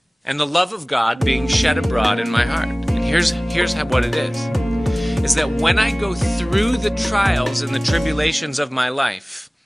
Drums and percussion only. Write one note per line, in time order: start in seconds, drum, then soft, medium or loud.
1.21 kick loud
1.21 closed hi-hat medium
1.52 kick loud
1.52 closed hi-hat medium
1.63 closed hi-hat medium
1.84 kick loud
1.84 closed hi-hat medium
2.04 snare loud
2.04 closed hi-hat medium
2.26 closed hi-hat medium
2.36 kick loud
2.57 closed hi-hat medium
2.88 kick loud
2.88 closed hi-hat medium
3.20 closed hi-hat medium
3.29 closed hi-hat medium
3.50 closed hi-hat medium
3.61 cross-stick loud
3.71 closed hi-hat medium
3.92 kick medium
3.92 closed hi-hat medium
4.03 closed hi-hat medium
4.13 snare loud
4.34 closed hi-hat medium
4.55 kick loud
4.55 closed hi-hat medium
4.86 kick loud
4.86 closed hi-hat medium
4.96 closed hi-hat medium
5.17 kick medium
5.17 closed hi-hat medium
5.38 snare loud
5.38 closed hi-hat medium
5.59 closed hi-hat medium
5.69 kick loud
5.90 closed hi-hat medium
6.21 kick loud
6.21 closed hi-hat medium
6.52 kick loud
6.52 closed hi-hat medium
6.58 closed hi-hat medium
6.63 closed hi-hat medium
6.68 closed hi-hat medium
6.73 cross-stick medium
6.84 closed hi-hat medium
7.05 snare medium
7.05 closed hi-hat medium
7.25 kick medium
7.25 closed hi-hat medium
7.36 closed hi-hat medium
7.46 snare loud
7.67 closed hi-hat medium
7.74 closed hi-hat medium
7.81 closed hi-hat medium
7.88 kick loud
7.88 closed hi-hat medium
7.88 crash medium
7.95 closed hi-hat medium
8.02 closed hi-hat soft